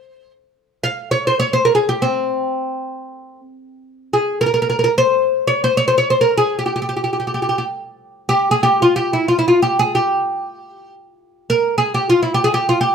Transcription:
0.00 0.31 C5 medium
0.84 1.11 F5 medium
1.11 1.27 C#5 medium
1.27 1.39 C5 medium
1.40 1.52 C#5 medium
1.53 1.64 C5 medium
1.65 1.74 A#4 medium
1.75 1.87 G#4 medium
1.89 2.02 G4 medium
2.02 3.39 C4 medium
4.13 4.41 G#4 medium
4.41 4.45 A#4 medium
4.46 4.53 A#4 medium
4.54 4.60 A#4 medium
4.62 4.68 A#4 medium
4.70 4.76 A#4 medium
4.79 4.83 A#4 medium
4.84 4.91 A#4 medium
4.98 5.47 C5 medium
5.47 5.63 C#5 medium
5.64 5.77 C5 medium
5.77 5.87 C#5 medium
5.88 5.97 C5 medium
5.98 6.10 C#5 medium
6.10 6.21 C5 medium
6.21 6.36 A#4 medium
6.38 6.57 G#4 medium
6.59 6.65 G4 medium
6.66 6.73 G4 soft
6.76 6.81 G4 soft
6.82 6.88 G4 soft
6.89 6.95 G4 soft
6.97 7.03 G4 soft
7.04 7.10 G4 soft
7.13 7.19 G4 soft
7.20 7.26 G4 soft
7.27 7.33 G4 soft
7.34 7.40 G4 soft
7.42 7.48 G4 soft
7.49 7.55 G4 soft
7.58 7.64 G4 soft
8.29 8.51 G4 medium
8.51 8.63 G#4 medium
8.63 8.82 G4 medium
8.82 8.96 F4 medium
8.96 9.12 G4 medium
9.13 9.26 E4 medium
9.28 9.38 F4 medium
9.39 9.47 E4 medium
9.48 9.61 F4 medium
9.62 9.79 G4 medium
9.79 9.93 G#4 medium
9.95 10.93 G4 medium
11.50 11.77 A#4 medium
11.78 11.93 G#4 medium
11.94 12.07 G4 medium
12.10 12.20 F4 medium
12.23 12.32 E4 medium
12.34 12.43 G4 medium
12.44 12.54 G#4 medium
12.54 12.66 G4 medium
12.69 12.80 F4 medium
12.81 12.95 G4 medium

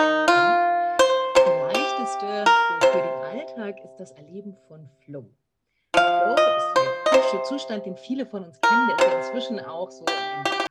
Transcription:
0.00 1.35 D#3 medium
0.00 0.25 D#4 medium
0.28 0.96 F4 loud
0.99 1.35 C5 loud
1.35 2.80 C3 medium
1.35 1.72 C5 loud
1.74 2.43 G4 loud
2.46 2.81 A#4 medium
2.81 5.15 C3 medium
2.81 5.12 C5 medium
5.94 8.25 F3 medium
5.94 6.34 F5 medium
6.37 6.73 D#5 medium
6.76 7.04 C5 medium
7.06 7.13 D#5 medium
7.12 8.97 C3 medium
7.12 8.60 C5 medium
8.63 8.97 A#4 medium
8.98 10.67 C3 medium
8.98 10.04 C5 medium
10.07 10.41 G4 medium
10.45 10.51 G4 medium
10.52 10.58 G4 soft
10.60 10.64 G4 medium

